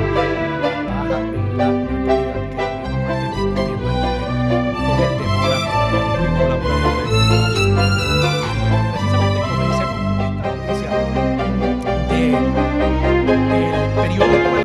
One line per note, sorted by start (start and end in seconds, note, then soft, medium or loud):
0.00 0.30 G1 medium
0.00 0.63 E4 medium
0.00 0.40 G4 medium
0.15 0.27 B4 medium
0.15 0.27 D5 medium
0.15 0.27 F5 soft
0.39 0.77 D2 medium
0.39 0.86 B4 medium
0.63 0.86 D4 medium
0.63 0.74 B4 medium
0.63 0.74 D5 soft
0.63 0.74 F5 medium
0.86 1.25 A1 medium
0.86 0.94 G3 medium
0.86 1.34 E4 soft
1.10 1.34 A3 soft
1.10 1.22 C5 soft
1.10 1.22 E5 soft
1.35 1.74 G1 medium
1.35 1.83 B3 medium
1.35 1.83 G4 soft
1.59 1.71 G4 soft
1.59 1.71 D5 soft
1.59 1.71 G5 soft
1.84 2.24 C2 medium
1.84 2.58 C4 medium
1.84 2.28 G4 soft
2.08 2.20 G4 soft
2.08 2.20 E5 soft
2.08 2.21 G5 soft
2.34 2.74 G1 soft
2.34 2.42 C5 soft
2.59 2.71 G4 soft
2.59 2.67 B4 soft
2.59 2.71 E5 soft
2.59 2.71 G5 soft
2.84 3.24 C2 medium
2.84 3.24 C3 medium
2.84 3.29 C5 medium
2.84 2.92 G5 medium
3.08 3.16 E4 soft
3.08 3.16 C5 soft
3.08 3.32 A5 medium
3.32 3.72 G1 medium
3.32 3.72 G2 medium
3.32 3.80 G4 medium
3.32 3.41 B5 medium
3.56 3.64 E4 soft
3.56 3.64 C5 soft
3.56 3.65 C6 medium
3.80 4.19 B1 medium
3.80 4.19 B2 medium
3.80 4.26 B4 medium
3.80 4.49 G5 medium
4.03 4.11 F4 soft
4.03 4.11 D5 soft
4.27 4.66 B1 medium
4.27 4.66 B2 medium
4.27 5.21 D5 medium
4.49 4.57 F4 soft
4.49 4.57 D5 soft
4.74 5.13 C2 medium
4.74 5.13 C3 medium
4.74 4.96 A5 medium
4.97 5.05 E4 soft
4.97 5.05 C5 medium
4.97 5.21 B5 medium
5.21 5.61 G1 medium
5.21 5.61 G2 medium
5.21 5.68 E5 medium
5.21 5.44 C6 medium
5.44 5.52 E4 medium
5.44 5.52 C5 medium
5.44 5.68 D6 medium
5.68 6.08 A1 medium
5.68 6.08 A2 medium
5.68 6.16 D5 medium
5.68 6.37 A5 medium
5.92 6.00 E4 medium
5.92 6.00 C5 medium
6.15 6.54 E1 medium
6.15 6.54 E2 medium
6.15 6.62 C5 medium
6.38 6.46 E4 medium
6.38 6.46 C5 medium
6.62 7.00 D2 medium
6.62 7.00 D3 medium
6.62 7.07 B4 medium
6.62 7.05 C6 medium
6.85 6.92 F4 medium
6.85 6.92 A4 medium
7.08 7.47 A1 medium
7.08 7.47 A2 medium
7.08 7.54 A4 medium
7.08 7.31 E6 medium
7.31 7.38 F4 medium
7.31 7.39 A4 medium
7.31 7.55 F6 medium
7.54 7.93 G1 medium
7.54 7.93 G2 medium
7.54 7.99 G4 medium
7.54 7.63 E6 medium
7.77 7.84 F4 medium
7.77 7.84 B4 soft
7.77 8.00 F6 medium
8.00 8.39 D2 medium
8.00 8.47 B4 medium
8.00 8.24 E6 medium
8.23 8.31 F4 medium
8.23 8.31 B4 medium
8.23 8.47 D6 medium
8.47 8.87 A1 medium
8.47 8.87 A2 medium
8.47 8.96 C5 medium
8.47 8.71 G5 medium
8.71 8.79 E4 soft
8.71 8.79 C5 soft
8.71 8.96 A5 medium
8.95 9.37 G1 medium
8.95 9.37 G2 medium
8.95 9.44 D5 medium
8.95 9.45 B5 medium
9.20 9.28 G4 soft
9.20 9.28 D5 soft
9.45 9.86 C2 medium
9.45 9.86 C3 medium
9.45 10.20 E5 medium
9.45 10.20 C6 medium
9.70 9.78 G4 soft
9.70 9.78 E5 soft
9.94 10.35 G1 medium
9.94 10.35 G2 soft
10.19 10.27 G4 soft
10.19 10.27 E5 soft
10.43 10.86 C2 soft
10.43 10.51 G3 medium
10.43 10.52 G4 soft
10.43 10.52 C5 soft
10.43 11.34 D#5 medium
10.43 10.52 D#5 soft
10.43 10.52 G5 soft
10.67 10.91 G#3 medium
10.67 10.76 G4 soft
10.67 10.76 C5 soft
10.67 10.76 D#5 soft
10.67 10.75 G5 soft
10.91 11.33 C2 medium
10.91 11.15 A#3 medium
10.91 11.00 G4 soft
10.91 11.00 C5 soft
10.91 10.99 D#5 soft
10.91 10.99 G5 soft
11.15 11.38 C4 medium
11.15 11.23 G4 soft
11.15 11.24 C5 soft
11.15 11.23 D#5 soft
11.15 11.23 G5 soft
11.38 11.80 B1 medium
11.38 11.62 G3 medium
11.38 11.46 G4 soft
11.38 11.86 B4 medium
11.38 11.46 D5 soft
11.38 11.47 F5 soft
11.38 11.47 G5 soft
11.62 11.70 B3 medium
11.62 11.70 G4 soft
11.62 11.71 D5 soft
11.62 11.70 F5 soft
11.62 11.70 G5 soft
11.85 12.27 B1 medium
11.85 11.93 G#3 medium
11.85 11.94 G4 soft
11.85 11.94 D5 soft
11.85 12.32 D5 medium
11.85 11.95 F5 soft
11.85 11.94 G5 soft
12.09 12.32 B3 medium
12.09 12.17 G4 soft
12.09 12.18 D5 soft
12.09 12.18 F5 soft
12.09 12.17 G5 soft
12.32 12.74 C2 medium
12.32 12.56 C4 medium
12.32 12.41 G4 soft
12.32 12.41 C5 soft
12.32 12.80 C5 medium
12.32 12.41 D#5 soft
12.32 12.41 G5 soft
12.56 12.79 D4 medium
12.56 12.64 G4 soft
12.56 12.64 C5 soft
12.56 12.65 D#5 soft
12.56 12.64 G5 soft
12.80 13.21 C2 medium
12.80 13.03 D#4 medium
12.80 12.88 G4 soft
12.80 13.26 A#4 medium
12.80 12.88 C5 soft
12.80 12.88 D#5 medium
12.80 12.88 G5 medium
13.03 13.27 F4 medium
13.03 13.12 G4 soft
13.03 13.12 C5 soft
13.03 13.11 D#5 medium
13.03 13.11 G5 medium
13.26 13.68 G#1 medium
13.26 13.95 C4 medium
13.26 13.72 G#4 medium
13.26 13.35 G#4 medium
13.26 13.35 C5 medium
13.26 13.35 D#5 medium
13.26 13.35 G#5 medium
13.50 13.58 G#4 medium
13.50 13.58 C5 soft
13.50 13.58 D#5 soft
13.50 13.58 G#5 soft
13.73 14.14 G#1 medium
13.73 13.82 G#4 medium
13.73 13.82 C5 medium
13.73 14.19 C5 medium
13.73 13.81 D#5 medium
13.73 13.81 G#5 medium
13.97 14.05 G#4 medium
13.97 14.05 C5 medium
13.97 14.05 D#5 medium
13.97 14.05 G#5 soft
14.20 14.25 D2 medium
14.20 14.63 F4 medium
14.20 14.25 G#4 medium
14.20 14.63 A#4 medium
14.20 14.25 C5 medium
14.20 14.25 D5 medium
14.20 14.25 G#5 medium
14.32 14.36 D2 soft
14.32 14.37 G#4 medium
14.32 14.37 G#4 soft
14.32 14.37 C5 soft
14.32 14.37 D5 soft
14.43 14.48 D2 soft
14.43 14.49 G#4 soft
14.43 14.49 C5 medium
14.43 14.49 C5 soft
14.43 14.49 F5 soft
14.55 14.60 D2 medium
14.55 14.61 G#4 soft
14.55 14.61 C5 medium
14.55 14.60 D5 medium